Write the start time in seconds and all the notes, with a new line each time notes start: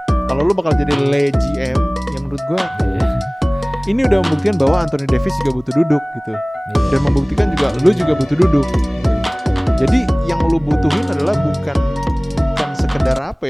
0.09 B1 D5 D6, kick, closed hi-hat
0.29 B5 B6, cross-stick, closed hi-hat
0.40 cross-stick
0.50 closed hi-hat
0.71 B1 F#5 F#6, kick, closed hi-hat
0.92 B2, clap, closed hi-hat
0.99 closed hi-hat
1.06 closed hi-hat
1.13 closed hi-hat
1.20 closed hi-hat
1.26 closed hi-hat
1.33 B1 E5 E6, kick, closed hi-hat
1.40 closed hi-hat
1.47 closed hi-hat
1.54 closed hi-hat
1.65 D2, closed hi-hat
1.75 B1 D5 D6, kick, closed hi-hat
1.96 B5 B6, cross-stick, closed hi-hat
2.02 closed hi-hat
2.07 cross-stick, closed hi-hat
2.12 closed hi-hat
2.17 closed hi-hat
2.38 E5 E6, closed hi-hat
2.59 F#5 F#6, clap, closed hi-hat
2.79 F#2, kick, closed hi-hat
3.00 B1 E5 E6, kick, closed hi-hat
3.21 F#5 F#6, closed hi-hat
3.42 F#1 C#5 C#6, kick, closed hi-hat
3.63 A#5 A#6, cross-stick, closed hi-hat
3.74 cross-stick
3.83 closed hi-hat
4.04 F#2 F#5 F#6, kick, closed hi-hat
4.25 clap, closed hi-hat
4.32 closed hi-hat
4.39 closed hi-hat
4.46 closed hi-hat
4.53 closed hi-hat
4.60 closed hi-hat
4.67 F#1 E5 E6, kick, closed hi-hat
4.74 closed hi-hat
4.81 closed hi-hat
4.88 closed hi-hat
4.99 closed hi-hat
5.08 F#1 C#5 C#6, kick, closed hi-hat
5.29 A#5 A#6, closed hi-hat, open hi-hat
5.35 closed hi-hat
5.40 cross-stick, closed hi-hat
5.45 closed hi-hat
5.50 closed hi-hat
5.71 E5 E6, closed hi-hat
5.92 F#5 F#6
6.34 E5 E6
6.54 F#5 F#6
6.75 B1 B3 F#4 D5 D6, kick, closed hi-hat, crash, impact
6.96 B5 B6, closed hi-hat
7.07 B1, kick, cross-stick
7.17 closed hi-hat
7.28 C#2
7.38 B1 F#2 D3 F#5 F#6, kick, closed hi-hat
7.58 clap, closed hi-hat
7.64 closed hi-hat
7.69 B2, closed hi-hat
7.74 closed hi-hat
7.79 closed hi-hat
7.86 closed hi-hat
7.93 closed hi-hat
8.00 B1 F#2 D3 E5 E6, closed hi-hat
8.21 closed hi-hat
8.42 B1 D5 D6, kick, closed hi-hat
8.63 B5 B6, closed hi-hat
8.68 closed hi-hat
8.74 B1, kick, cross-stick, closed hi-hat
8.79 closed hi-hat
8.84 closed hi-hat
8.94 A#1
9.04 B1 E5 E6, kick, closed hi-hat
9.25 F#5 F#6, clap, closed hi-hat
9.32 closed hi-hat
9.39 closed hi-hat
9.46 F#2, kick, closed hi-hat
9.57 clap
9.67 B1 E5 E6, kick, closed hi-hat
9.78 closed hi-hat
9.87 B1 F#5 F#6, kick, open hi-hat
10.08 F#1 F#3 C#4 A#4 C#5 C#6, kick, closed hi-hat
10.29 A#5 A#6, closed hi-hat
10.40 F#1, kick, cross-stick
10.50 closed hi-hat
10.71 A#1 F#2 C#3 F#5 F#6, kick, closed hi-hat
10.92 clap, closed hi-hat
10.97 closed hi-hat
11.03 closed hi-hat
11.08 closed hi-hat
11.13 closed hi-hat
11.20 closed hi-hat
11.27 closed hi-hat
11.33 A#1 F#2 C#3 E5 E6, closed hi-hat
11.54 closed hi-hat
11.75 F#1 C#5 C#6, kick, closed hi-hat
11.96 A#5 A#6, closed hi-hat
12.03 closed hi-hat
12.07 F#1, kick, cross-stick, closed hi-hat
12.17 closed hi-hat
12.24 closed hi-hat
12.31 closed hi-hat
12.38 F#1 E5 E6, kick, closed hi-hat
12.58 F#5 F#6, clap, closed hi-hat
12.79 F#1, kick, closed hi-hat
12.90 clap
13.00 F#1 E5 E6, kick, closed hi-hat
13.06 closed hi-hat
13.11 closed hi-hat